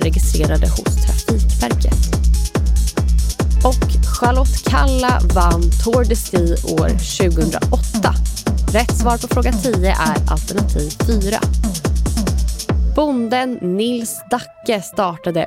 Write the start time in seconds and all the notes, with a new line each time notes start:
0.02 kick, closed hi-hat, shaker
0.13 A1, closed hi-hat, shaker
0.23 A1, open hi-hat
0.34 A1, closed hi-hat, shaker
0.44 kick, closed hi-hat, shaker
0.55 A1, closed hi-hat, shaker
0.65 A1, open hi-hat
0.76 closed hi-hat, shaker
0.86 kick, closed hi-hat, shaker
0.97 A1, closed hi-hat, shaker
1.07 A1, open hi-hat
1.18 closed hi-hat, shaker
1.28 kick, closed hi-hat, shaker
1.39 A1, closed hi-hat, shaker
1.50 A1, open hi-hat
1.61 closed hi-hat, shaker
1.71 kick, closed hi-hat, shaker
1.82 A1, closed hi-hat, shaker
1.92 A1, kick, open hi-hat
2.03 A1, closed hi-hat, shaker
2.13 kick, closed hi-hat, shaker
2.24 A1, closed hi-hat, shaker
2.34 A1, open hi-hat
2.45 closed hi-hat, shaker
2.55 kick, closed hi-hat, shaker
2.66 A1, closed hi-hat, shaker
2.76 A1, open hi-hat
2.87 closed hi-hat, shaker
2.97 kick, closed hi-hat, shaker
3.08 A1, closed hi-hat, shaker
3.19 A1, open hi-hat
3.30 closed hi-hat, shaker
3.40 kick, closed hi-hat, shaker
3.51 A1, closed hi-hat, shaker
3.61 A1, open hi-hat
3.72 A1, closed hi-hat, shaker
3.82 kick, closed hi-hat, shaker
3.93 A1, closed hi-hat, shaker
4.03 A1, open hi-hat
4.14 closed hi-hat, shaker
4.24 kick, closed hi-hat, shaker
4.35 A1, closed hi-hat, shaker
4.45 A1, open hi-hat
4.56 closed hi-hat, shaker
4.66 kick, closed hi-hat, shaker
4.77 A1, closed hi-hat, shaker
4.88 A1, open hi-hat
4.99 closed hi-hat, shaker
5.09 kick, closed hi-hat, shaker
5.20 A1, closed hi-hat, shaker
5.30 A1, kick, open hi-hat
5.41 A1, closed hi-hat, shaker
5.51 kick, closed hi-hat, shaker
5.62 A1, closed hi-hat, shaker
5.72 A1, open hi-hat
5.83 closed hi-hat, shaker
5.93 kick, closed hi-hat, shaker
6.04 closed hi-hat, shaker
6.14 open hi-hat
6.25 closed hi-hat, shaker
6.35 kick, closed hi-hat, mid tom, shaker
6.47 closed hi-hat, shaker
6.57 open hi-hat
6.68 closed hi-hat, shaker
6.78 kick, closed hi-hat, shaker
6.89 closed hi-hat, mid tom, shaker
6.99 open hi-hat
7.10 closed hi-hat, shaker
7.20 kick, closed hi-hat, shaker
7.31 closed hi-hat, shaker
7.41 mid tom, open hi-hat
7.52 closed hi-hat, shaker
7.62 kick, closed hi-hat, shaker
7.73 closed hi-hat, shaker
7.83 open hi-hat
7.94 closed hi-hat, mid tom, shaker
8.04 kick, closed hi-hat, shaker
8.15 closed hi-hat, shaker
8.26 open hi-hat
8.37 closed hi-hat, shaker
8.47 kick, closed hi-hat, mid tom, shaker
8.58 closed hi-hat, shaker
8.68 kick, open hi-hat
8.79 closed hi-hat, shaker
8.89 kick, closed hi-hat, shaker
9.00 closed hi-hat, mid tom, shaker
9.10 open hi-hat
9.21 closed hi-hat, shaker
9.31 kick, closed hi-hat, shaker
9.42 closed hi-hat, shaker
9.52 mid tom, open hi-hat
9.63 closed hi-hat, shaker
9.73 kick, closed hi-hat, shaker
9.84 closed hi-hat, shaker
9.95 open hi-hat
10.06 closed hi-hat, mid tom, shaker
10.16 kick, closed hi-hat, shaker
10.27 closed hi-hat, shaker
10.37 open hi-hat
10.48 closed hi-hat, shaker
10.58 kick, closed hi-hat, mid tom, shaker
10.69 closed hi-hat, shaker
10.79 open hi-hat
10.90 closed hi-hat, shaker
11.00 kick, closed hi-hat, shaker
11.11 closed hi-hat, mid tom, shaker
11.21 open hi-hat
11.32 closed hi-hat, shaker
11.42 kick, closed hi-hat, shaker
11.54 closed hi-hat, shaker
11.64 mid tom, open hi-hat
11.75 closed hi-hat, shaker
11.85 kick, closed hi-hat, shaker
11.96 closed hi-hat, shaker
12.06 kick, open hi-hat
12.17 closed hi-hat, mid tom, shaker
12.27 kick, closed hi-hat, shaker
12.38 closed hi-hat, shaker
12.48 open hi-hat
12.59 closed hi-hat, shaker
12.69 kick